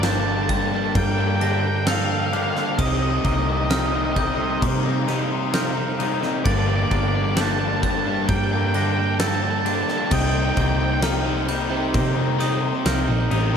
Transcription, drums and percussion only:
0.03 snare, crash
0.49 kick, crash
0.95 kick, crash
1.41 crash
1.87 snare, crash
2.33 crash
2.56 snare
2.79 kick, crash
3.25 kick, crash
3.71 snare, crash
4.16 kick, crash
4.62 kick, crash
5.08 snare, crash
5.54 snare, crash
6.00 crash
6.23 snare
6.45 kick, crash
6.91 kick, crash
7.37 snare, crash
7.83 kick, crash
8.29 kick, crash
8.74 crash
9.20 snare, crash
9.66 crash
9.88 snare
10.11 kick, crash
10.57 kick, crash
11.02 snare, crash
11.48 crash
11.94 kick, crash
12.40 snare, crash
12.86 snare, crash
13.31 crash

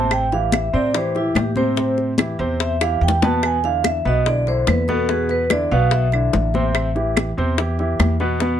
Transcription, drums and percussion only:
0.11 high bongo, high conga, claves
0.32 high bongo, high conga
0.52 high bongo, high conga, claves
0.74 high conga
0.94 high bongo, high conga
1.15 high bongo, high conga
1.35 high bongo, low bongo, high conga, claves
1.56 high bongo, high conga
1.76 high bongo, high conga
1.98 high bongo, high conga
2.18 high bongo, high conga, claves
2.60 high bongo, high conga
2.81 high bongo, high conga, claves
3.02 high conga
3.08 low bongo
3.22 low bongo, high conga
3.43 high bongo, high conga, claves
3.64 high bongo, high conga
3.84 high bongo, high conga, claves
4.05 high conga
4.26 high bongo, high conga
4.47 high bongo, high conga
4.67 high bongo, low bongo, high conga, claves
4.88 high bongo, high conga
5.09 high bongo, high conga
5.29 high bongo, high conga
5.50 high bongo, high conga, claves
5.91 high bongo, high conga
6.12 high bongo, high conga, claves
6.33 high bongo, low bongo, high conga
6.54 high bongo, high conga
6.75 high bongo, claves
6.96 high bongo, high conga
7.17 high bongo, high conga, claves
7.38 high conga
7.58 high bongo, high conga
7.79 high bongo, high conga
8.00 high bongo, low bongo, high conga, claves
8.20 high bongo
8.40 high bongo, high conga

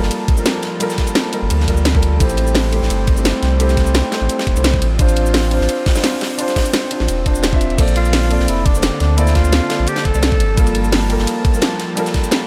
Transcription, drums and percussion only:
0.02 snare
0.11 closed hi-hat, ride, cabasa
0.28 kick, closed hi-hat, ride
0.37 cabasa
0.46 snare, closed hi-hat, ride, cabasa
0.62 snare, closed hi-hat, ride
0.80 closed hi-hat, ride, cabasa
0.90 snare, closed hi-hat, cabasa
0.98 kick, snare, closed hi-hat, ride
1.07 closed hi-hat, cabasa
1.15 snare, closed hi-hat, ride
1.33 closed hi-hat, ride
1.50 closed hi-hat, ride, cabasa
1.60 snare
1.68 kick, closed hi-hat, ride
1.77 cabasa
1.85 snare, closed hi-hat, ride, cabasa
1.95 kick
2.02 closed hi-hat, ride, cabasa
2.20 kick, closed hi-hat, ride, cabasa
2.30 closed hi-hat, cabasa
2.37 closed hi-hat, ride
2.47 cabasa
2.55 snare, closed hi-hat, open hi-hat
2.64 ride
2.72 closed hi-hat, ride
2.82 snare
2.90 closed hi-hat, ride, cabasa
3.07 kick, closed hi-hat, ride
3.17 cabasa
3.25 snare, closed hi-hat, ride, cabasa
3.43 snare, closed hi-hat, ride
3.60 closed hi-hat, ride, cabasa
3.69 snare, closed hi-hat, cabasa
3.77 kick, snare, closed hi-hat, ride
3.87 cabasa
3.94 snare, closed hi-hat, ride
4.12 snare, closed hi-hat, ride
4.29 closed hi-hat, ride, cabasa
4.39 snare, ride
4.47 kick, closed hi-hat
4.56 ride, cabasa
4.64 snare, closed hi-hat, ride, cabasa
4.74 kick
4.82 closed hi-hat, ride
4.99 kick, closed hi-hat, ride, cabasa
5.09 closed hi-hat, cabasa
5.16 closed hi-hat, ride
5.26 cabasa
5.34 snare, closed hi-hat, open hi-hat
5.45 ride
5.51 closed hi-hat, ride
5.61 snare
5.69 closed hi-hat, ride, cabasa
5.86 kick, snare, closed hi-hat, open hi-hat
5.95 snare, open hi-hat, cabasa
6.03 snare, closed hi-hat, open hi-hat, cabasa
6.21 snare, closed hi-hat, open hi-hat
6.30 ride
6.39 closed hi-hat, ride, cabasa
6.48 snare, closed hi-hat, cabasa
6.56 kick, snare, closed hi-hat, open hi-hat, cabasa
6.65 closed hi-hat, cabasa
6.74 snare, closed hi-hat, ride
6.91 closed hi-hat, ride
7.00 snare
7.08 closed hi-hat, ride, cabasa
7.26 kick, closed hi-hat, ride
7.35 cabasa
7.43 snare, closed hi-hat, ride, cabasa
7.53 kick
7.61 closed hi-hat, ride, cabasa
7.70 closed hi-hat
7.78 kick, closed hi-hat, crash, ride, cabasa
7.88 closed hi-hat, cabasa
7.96 closed hi-hat, ride
8.05 cabasa
8.13 snare, closed hi-hat, open hi-hat
8.23 ride
8.31 closed hi-hat, ride
8.40 snare
8.48 closed hi-hat, ride, cabasa
8.66 kick, closed hi-hat, ride
8.75 cabasa
8.82 snare, closed hi-hat, ride, cabasa
9.00 snare, closed hi-hat, ride
9.18 closed hi-hat, ride, cabasa
9.27 snare, closed hi-hat, cabasa
9.35 kick, snare, closed hi-hat, ride
9.44 cabasa
9.52 snare, closed hi-hat, ride
9.70 snare, closed hi-hat, ride
9.87 closed hi-hat, ride, cabasa
9.96 snare, ride
10.05 kick, closed hi-hat
10.14 ride, cabasa
10.22 snare, closed hi-hat, ride, cabasa
10.32 kick
10.40 closed hi-hat, ride
10.57 kick, closed hi-hat, ride, cabasa
10.67 closed hi-hat, cabasa
10.75 closed hi-hat, ride
10.84 cabasa
10.92 snare, closed hi-hat, open hi-hat
11.01 ride
11.10 closed hi-hat, ride
11.19 snare
11.27 closed hi-hat, ride, cabasa
11.45 kick, closed hi-hat, ride
11.54 cabasa
11.62 snare, closed hi-hat, ride, cabasa
11.79 snare, closed hi-hat, ride
11.97 closed hi-hat, ride, cabasa
12.06 snare, closed hi-hat, cabasa
12.14 kick, snare, closed hi-hat, ride
12.24 closed hi-hat, cabasa
12.31 snare, closed hi-hat, ride

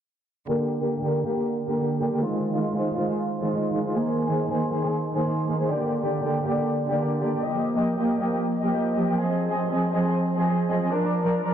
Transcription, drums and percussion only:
0.70 open hi-hat
1.13 open hi-hat
1.57 open hi-hat
2.00 open hi-hat
2.44 open hi-hat
2.87 open hi-hat
3.31 open hi-hat
3.74 open hi-hat
3.85 open hi-hat
4.18 open hi-hat
4.61 open hi-hat
5.05 open hi-hat
5.48 open hi-hat
5.91 open hi-hat
6.35 open hi-hat
6.78 open hi-hat
7.22 open hi-hat
7.33 open hi-hat
7.65 open hi-hat
8.09 open hi-hat
8.52 open hi-hat
8.96 open hi-hat
9.39 open hi-hat
9.83 open hi-hat
10.26 open hi-hat
10.70 open hi-hat
10.81 open hi-hat
11.13 open hi-hat

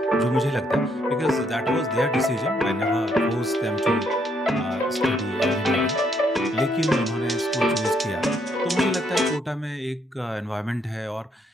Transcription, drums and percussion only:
0.03 closed hi-hat, shaker
0.27 closed hi-hat, shaker
0.36 shaker
0.50 closed hi-hat, shaker
0.74 cross-stick, closed hi-hat, shaker
0.82 shaker
0.97 shaker
1.20 closed hi-hat, shaker
1.29 cross-stick, shaker
1.43 closed hi-hat, shaker
1.67 closed hi-hat, shaker
1.75 shaker
1.90 closed hi-hat, shaker
2.14 closed hi-hat, shaker
2.23 shaker
2.37 closed hi-hat, shaker
2.61 cross-stick, closed hi-hat, shaker
2.69 shaker
2.85 shaker
3.08 closed hi-hat, shaker
3.16 cross-stick, shaker
3.31 closed hi-hat, shaker
3.54 closed hi-hat, shaker
3.64 shaker
3.78 closed hi-hat, shaker
4.01 closed hi-hat, shaker
4.11 shaker
4.25 closed hi-hat, shaker
4.49 cross-stick, closed hi-hat, shaker
4.56 shaker
4.71 shaker
4.95 closed hi-hat, shaker
5.04 cross-stick, shaker
5.19 closed hi-hat, shaker
5.42 closed hi-hat, shaker
5.51 shaker
5.65 closed hi-hat, shaker
5.89 closed hi-hat, shaker
5.98 shaker
6.13 closed hi-hat, shaker
6.36 cross-stick, closed hi-hat, shaker
6.45 shaker
6.59 shaker
6.83 closed hi-hat, shaker
6.92 cross-stick, shaker
7.06 closed hi-hat, shaker
7.30 closed hi-hat, shaker
7.38 shaker
7.53 closed hi-hat, shaker
7.76 closed hi-hat, shaker
7.85 shaker
8.00 closed hi-hat, shaker
8.24 cross-stick, closed hi-hat, shaker
8.32 shaker
8.46 shaker
8.70 closed hi-hat, shaker
8.79 cross-stick, shaker
8.94 closed hi-hat, shaker
9.17 closed hi-hat, shaker
9.26 shaker

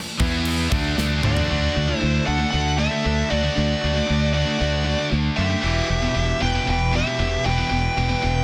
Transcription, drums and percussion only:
0.19 kick, crash
0.45 crash
0.72 kick, crash
0.98 snare
1.23 mid tom
1.37 floor tom

